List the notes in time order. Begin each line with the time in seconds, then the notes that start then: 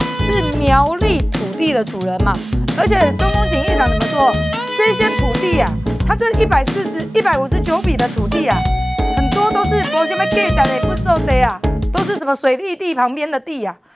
0.00 B4, snare, closed hi-hat
0.19 A1 A3 C#4 D#4 G#4, kick, closed hi-hat, muted conga, high conga
0.33 A1 B2 F#3, closed hi-hat, low conga
0.52 A#1 A3 C#4 D#4 G#4, snare, closed hi-hat
0.67 B1 B2 F#3, kick, closed hi-hat, muted conga
0.86 closed hi-hat, muted conga
1.01 D#2 A3 C#4 D#4 G#4, kick, closed hi-hat, high conga
1.19 D#4 G#4, kick, closed hi-hat
1.34 B2 F#3, snare, closed hi-hat
1.53 A3 C#4 D#4 G#4, closed hi-hat
1.67 D#4 G#4, closed hi-hat, high conga, low conga
1.87 snare, closed hi-hat
2.01 B2 F#3, closed hi-hat
2.19 B2 A3 C#4 D#4 G#4, kick, closed hi-hat, muted conga
2.34 D#4 G#4, snare, open hi-hat, high conga
2.53 B2, kick, closed hi-hat, high conga
2.68 B2 F#3, snare, closed hi-hat
2.86 A2, kick, closed hi-hat, muted conga, high conga
3.00 F#2 A3 C#4 D#4 G#4 B4, closed hi-hat, low conga
3.19 A#1 D#4 G#4 D#5, kick, snare, closed hi-hat
3.34 B1 B2 F#3, kick, closed hi-hat
3.53 muted conga
3.68 A3 C#4 D#4 G#4, kick, closed hi-hat, high conga
3.86 D2 D#4 G#4, kick, closed hi-hat
4.01 B2 F#3 D#5, snare, closed hi-hat, muted conga
4.19 A3 C#4 D#4 G#4, muted fingered electric bass stroke, closed hi-hat
4.33 D#2 D#4 G#4, closed hi-hat, high conga, low conga
4.53 B4, snare, closed hi-hat
4.67 D#4 G#4, closed hi-hat
4.86 B2 F#3, muted conga
5.00 A3 C#4 D#4 G#4, muted fingered electric bass stroke, snare, open hi-hat, high conga
5.19 B1, kick, closed hi-hat, high conga
5.34 snare, closed hi-hat
5.52 A1 A3 C#4 D#4 G#4, kick, closed hi-hat, muted conga, high conga
5.67 A1 B2 F#3, closed hi-hat, low conga
5.86 A#1 A3 C#4 D#4 G#4, snare, closed hi-hat
6.00 B1 B2 F#3, kick, closed hi-hat, muted conga
6.20 muted conga
6.33 D2 A3 C#4 D#4 G#4, kick, closed hi-hat, high conga
6.52 D#4 G#4, kick, closed hi-hat
6.67 B2 F#3, snare, closed hi-hat, muted conga
6.85 A3 C#4 D#4 G#4, closed hi-hat, muted conga
6.99 D#4 G#4, closed hi-hat, high conga, low conga
7.19 snare, closed hi-hat
7.33 B2 F#3, muted fingered electric bass stroke, closed hi-hat, muted conga
7.52 D#2 A3 C#4 D#4 G#4, kick
7.66 D#4 G#4, snare, open hi-hat, high conga
7.84 B1, kick, closed hi-hat, high conga
7.99 B2 F#3, muted fingered electric bass stroke, snare, closed hi-hat, muted conga
8.18 A1, kick, closed hi-hat, muted conga, high conga
8.32 A3 C#4 D#4 G#4 D5, closed hi-hat, low conga
8.51 A#1 D#4 G#4 F#5, snare, closed hi-hat
8.65 B1 B2 F#3, kick, closed hi-hat, muted conga
8.98 A3 C#4 D#4 G#4, kick, closed hi-hat, high conga
9.17 D2 D#4 G#4, kick, closed hi-hat
9.32 B2 F#3 F#5, snare, closed hi-hat, muted conga
9.50 A3 C#4 D#4 G#4, muted fingered electric bass stroke, closed hi-hat
9.64 D#2 D#4 G#4, closed hi-hat, high conga, low conga
9.84 D#5, snare, closed hi-hat
9.98 D#4 G#4, closed hi-hat
10.17 B2 F#3
10.31 A3 C#4 D#4 G#4, muted fingered electric bass stroke, snare, open hi-hat, high conga
10.49 B1, kick, closed hi-hat, high conga
10.64 snare, closed hi-hat
10.83 A1 A3 C#4 D#4 G#4, kick, closed hi-hat, high conga
10.97 A1 B2 F#3, closed hi-hat, low conga
11.16 A#1 A3 C#4 D#4 G#4, snare, closed hi-hat
11.30 B1 B2 F#3, kick, closed hi-hat
11.50 closed hi-hat
11.63 D2 A3 C#4 D#4 G#4, kick, closed hi-hat, high conga
11.82 D#4 G#4, kick, closed hi-hat
11.97 B2 F#3, snare, closed hi-hat
12.15 A3 C#4 D#4 G#4, closed hi-hat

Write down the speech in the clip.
是苗栗土地的主人嘛？而且中东锦议长怎么说？这些土地啊，他这一百四十一百五十九笔的土地啊，很多都是没什么给的嘞，不收的啊，都是什么水利地旁边的地呀。